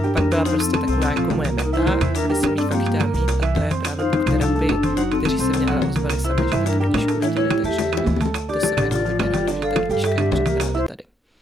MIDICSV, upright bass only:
0, 0, Header, 1, 2, 480
1, 0, Start_track
1, 0, Tempo, 281558
1, 779, Time_signature, 4, 2, 24, 8
1, 18524, End_track
2, 0, Start_track
2, 0, Title_t, "Upright bass"
2, 0, Program_c, 0, 32
2, 0, Note_on_c, 0, 43, 95
2, 243, Note_off_c, 0, 43, 0
2, 290, Note_on_c, 0, 41, 88
2, 1405, Note_off_c, 0, 41, 0
2, 1495, Note_on_c, 0, 36, 92
2, 1946, Note_off_c, 0, 36, 0
2, 1973, Note_on_c, 0, 34, 69
2, 2196, Note_off_c, 0, 34, 0
2, 2207, Note_on_c, 0, 36, 84
2, 3326, Note_off_c, 0, 36, 0
2, 3420, Note_on_c, 0, 40, 94
2, 4095, Note_off_c, 0, 40, 0
2, 4143, Note_on_c, 0, 43, 82
2, 5256, Note_off_c, 0, 43, 0
2, 5351, Note_on_c, 0, 36, 89
2, 6022, Note_off_c, 0, 36, 0
2, 6067, Note_on_c, 0, 41, 81
2, 7180, Note_off_c, 0, 41, 0
2, 7264, Note_on_c, 0, 36, 98
2, 7939, Note_off_c, 0, 36, 0
2, 7987, Note_on_c, 0, 30, 90
2, 9100, Note_off_c, 0, 30, 0
2, 9182, Note_on_c, 0, 36, 96
2, 9859, Note_off_c, 0, 36, 0
2, 9898, Note_on_c, 0, 36, 89
2, 11015, Note_off_c, 0, 36, 0
2, 11110, Note_on_c, 0, 43, 93
2, 11782, Note_off_c, 0, 43, 0
2, 11824, Note_on_c, 0, 45, 92
2, 12937, Note_off_c, 0, 45, 0
2, 13016, Note_on_c, 0, 40, 94
2, 13694, Note_off_c, 0, 40, 0
2, 13745, Note_on_c, 0, 38, 85
2, 14856, Note_off_c, 0, 38, 0
2, 14947, Note_on_c, 0, 33, 95
2, 15618, Note_off_c, 0, 33, 0
2, 15670, Note_on_c, 0, 31, 87
2, 16776, Note_off_c, 0, 31, 0
2, 16867, Note_on_c, 0, 43, 95
2, 17535, Note_off_c, 0, 43, 0
2, 17577, Note_on_c, 0, 36, 91
2, 18524, Note_off_c, 0, 36, 0
2, 18524, End_track
0, 0, End_of_file